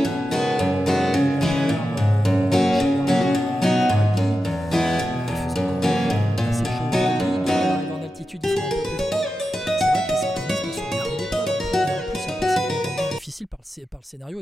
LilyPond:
\new Staff \with { instrumentName = "Steel-string acoustic guitar" } { \time 4/4 \key b \major \tempo 4 = 218 << { r4 <dis gis b fis'>4 r4 <dis gis b fis'>4 | r4 <e gis cis' e'>4 r2 | r4 <fis ais cis' fis'>4 r4 <fis ais cis' fis'>8 <cis' fis'>8 | r4 <fis b dis' fis'>4 r2 |
r4 <e gis b e'>4 r2 | r4 <e ais cis' fis'>4 r2 | r4 <fis b dis' fis'>8 <dis' fis'>8 r4 <fis b dis' fis'>8 <dis' fis'>8 | r2 r8 g'8 gis'8 ais'8 |
b'8 cis''8 dis''8 c''8 cis''8 b'8 dis''8 fis''8 | e''8 dis''8 cis''8 b'8 cis''8 e'8 gis'8 cis''8 | ais'8 b'8 dis''8 cis''8 ais'8 fis'8 cis''8 ais'8 | b'8 dis'8 fis'8 b'8 ais'8 b'8 cis''8 ais'8 | } \\ { b,2 fis,2 | cis2 ais,4 gis,4 | fis,2 cis2 | b,2 gis,4 fis,4 |
e,2 b,4 e,4 | fis,2 gis,4 ais,4 | b,2 fis,2 | r1 |
r1 | r1 | r1 | r1 | } >> }